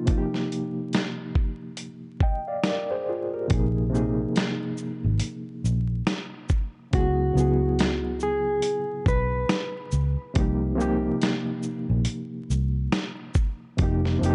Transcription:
0.05 C3 F3 A#3, kick, closed hi-hat
0.10 D#4 F4
0.18 G4
0.34 snare
0.52 closed hi-hat
0.93 snare, closed hi-hat
1.35 kick
1.77 closed hi-hat
2.20 D#5 G5, kick
2.48 D5 F5
2.64 A#4 D5, snare, closed hi-hat
2.91 G#4 C5
3.09 F4 G#4
3.34 G4 A#4
3.48 A#1 C3 F3 A#3, kick, closed hi-hat
3.52 D#4 G#4
3.90 C3 F3 A#3
3.94 D#4 G#4, shaker
4.36 snare, closed hi-hat
4.78 shaker
5.04 G#1
5.19 closed hi-hat
5.64 A#1, shaker
6.07 snare, closed hi-hat
6.49 kick, shaker
6.91 C#2 C#3 F#3 B3 F#4, kick, closed hi-hat
6.96 E4 G#4
7.33 C#2 C#3 F#3 B3
7.38 E4 G#4, shaker
7.79 snare, closed hi-hat
8.20 G#4, shaker
8.62 closed hi-hat
9.06 B1 B4, kick, shaker
9.49 snare, closed hi-hat
9.92 C#2, shaker
10.34 C2 C3 F3 A#3, kick, closed hi-hat
10.39 D#4 G4
10.75 C3 F3 A#3
10.79 D#4 G4, shaker
11.22 snare, closed hi-hat
11.63 shaker
11.90 A#1
12.05 closed hi-hat
12.50 C2, shaker
12.92 snare, closed hi-hat
13.35 kick, shaker
13.77 F1 C3 F3 A#3, kick, closed hi-hat
13.82 D#4 G4
14.05 snare
14.19 F1 C3 F3 A#3
14.23 D#4 G4, closed hi-hat, shaker

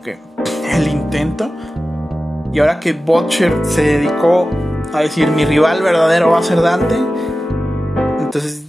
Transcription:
0.38 A#3 D4 D#4 G4 C5
0.72 C2 A#3 D4 D#4 G4 D5
1.63 muted fingered electric bass stroke
1.76 D#2
2.11 D#2
2.45 C2
3.13 A#3 D4 D#4 G4 C5
3.48 A1 A3 C4 E4 G4 B4
4.04 A3 C4 E4 G4 D5
4.52 G1
5.21 A3 C4 E4 G4 A4, muted fingered electric bass stroke
5.43 A1
6.24 A3 C4 E4 G4 A4
6.59 muted fingered electric bass stroke
6.80 A1 A3 B3 E4 G4 B4
6.87 C4
7.28 muted fingered electric bass stroke
7.50 G1
7.96 A3 C4 E4 G4 C5

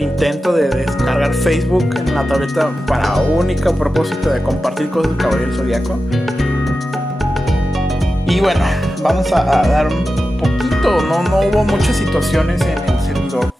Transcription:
Already playing: F#1 F#3 C#4 A#4 C#5 D#5
0.18 low bongo, low conga, shaker
0.32 shaker
0.44 C#5, cross-stick, high bongo, shaker
0.61 low bongo
0.71 A#1, cross-stick, shaker
0.86 F#3 C#4 A#4 D#5, cross-stick, shaker
0.98 B1 B2 B3 A#4 B4 D#5, low conga, shaker
1.25 A#4, shaker
1.41 low bongo, shaker
1.52 high bongo, shaker
1.79 B2 B3 A#4 F5, mid tom, low conga, shaker
1.96 cross-stick, shaker
2.06 C#2 C#3 B3 F#4 D#5, shaker
2.34 low bongo, low conga, shaker
2.48 shaker
2.60 cross-stick, high bongo, shaker
2.78 low bongo
2.87 F1, cross-stick, shaker
3.02 C#3 B3 F#4 F#5, cross-stick, shaker
3.14 F#1 F#3 C#4 A#4 D#5, low conga, shaker
3.41 shaker
3.57 low bongo, shaker
3.68 high bongo, shaker
3.95 F#3 C#4 A#4 C#5, cross-stick, mid tom, low conga, shaker
4.04 D#5
4.12 cross-stick, shaker
4.22 F#1, shaker
4.50 low bongo, low conga, shaker
4.64 shaker
4.76 cross-stick, high bongo, shaker
4.94 low bongo
5.03 A#1, cross-stick, shaker
5.18 F#3 C#4 A#4 C#5, cross-stick, shaker
5.30 B1 B2 B3 A#4 D#5, low conga, shaker
5.57 shaker
5.74 low bongo, shaker
5.84 high bongo, shaker
6.11 B2 B3 A#4 C#5, mid tom, low conga, shaker
6.28 cross-stick, shaker
6.38 C#2 C#3 B3 F#4 D#5, shaker
6.67 low bongo, low conga, shaker
6.81 shaker
6.93 F#5, cross-stick, high bongo, shaker
7.10 low bongo
7.20 F1 G#5, cross-stick, shaker
7.35 C#3 B3 F#4 D#5, cross-stick, shaker
7.46 F#1 F#3 C#4 F#4 A#4 D#5, kick, low conga, shaker
7.73 A#4 C#5 F#5, shaker
7.90 B4 D#5, low bongo, shaker
8.01 A#4 D#5, kick, high bongo, shaker
8.27 F#3 C#4 G#4 A#4 C#5 D#5, kick, cross-stick, mid tom, low conga, shaker
8.35 A#4
8.44 cross-stick, shaker
8.55 F#1 A#4 D#5, kick, shaker
8.83 A#4 C#5, low bongo, low conga, shaker
8.97 C#5, shaker
9.09 C#5, kick, cross-stick, high bongo, shaker
9.26 F#4 A#4, low bongo
9.36 A#1, cross-stick, shaker
9.51 F#3 C#4 A#4 C#5 F#5, cross-stick, shaker
9.62 B1 B2 B3 F#4 A#4 B4 D#5, kick, low conga, shaker
9.89 A#4 C#5, shaker
10.06 B4 D#5, low bongo, shaker
10.17 B4 D#5, kick, high bongo, shaker
10.43 B2 B3 A#4 C#5 D#5, kick, mid tom, low conga, shaker
10.60 cross-stick, shaker
10.70 C#2 C#3 B3 F#4 B4 D#5, kick, shaker
10.99 A#4 C#5, low bongo, low conga, shaker
11.13 shaker
11.25 kick, cross-stick, high bongo, shaker
11.42 G#4 B4, low bongo
11.52 F1, cross-stick, shaker
11.67 C#3 B3 F#4 A#4 C#5 D#5, cross-stick, shaker
11.79 F#1 F#3 C#4 F#4 A#4 D#5, kick, low conga, shaker
12.06 A#4 C#5, shaker
12.22 B4 D#5, low bongo, shaker
12.33 A#4 D#5, kick, high bongo, shaker
12.60 F#3 C#4 A#4 C#5 F5, kick, cross-stick, mid tom, low conga, shaker
12.77 cross-stick, shaker
12.87 F#1 A#4 D#5, kick, shaker
13.15 A#4 C#5, low bongo, low conga, shaker
13.29 shaker
13.41 kick, cross-stick, high bongo, shaker

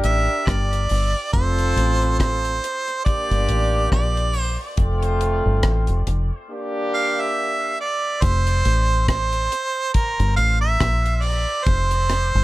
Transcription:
Already playing: D4 G4 A#4
0.04 A1 E5, closed hi-hat
0.47 G1 D5, kick, cross-stick, closed hi-hat
0.73 closed hi-hat
0.89 G1, open hi-hat
1.33 F1 C4 F4 A4 C5, kick, closed hi-hat
1.59 closed hi-hat
1.76 A1, closed hi-hat
2.02 closed hi-hat
2.19 C5, kick, cross-stick, closed hi-hat
2.45 closed hi-hat
2.64 closed hi-hat
2.88 closed hi-hat
3.04 A#3 D4 G4 D5, kick, closed hi-hat
3.31 G1, closed hi-hat
3.49 A1, closed hi-hat
3.92 A#1 D5, kick, cross-stick, closed hi-hat
4.17 closed hi-hat
4.33 open hi-hat
4.41 C5
4.77 F1 A3 C4 F4, kick, closed hi-hat
5.02 closed hi-hat
5.21 closed hi-hat
5.46 G1
5.63 A1, kick, cross-stick, closed hi-hat
5.87 F1, closed hi-hat
6.07 F1, closed hi-hat
6.50 A#3 D4 G4
6.94 F5
7.20 E5
7.81 D5
8.22 F1 C5, kick, closed hi-hat
8.47 closed hi-hat
8.65 A1, closed hi-hat
9.08 C5, kick, cross-stick, closed hi-hat
9.33 closed hi-hat
9.52 closed hi-hat
9.94 A#4, kick, closed hi-hat
10.20 G1, closed hi-hat
10.36 A1 F5, closed hi-hat
10.61 E5
10.80 A#1, kick, cross-stick, closed hi-hat
11.06 closed hi-hat
11.17 E5
11.22 D5, open hi-hat
11.64 F1 C5, kick, closed hi-hat
11.91 closed hi-hat
12.10 cross-stick, closed hi-hat
12.35 G1

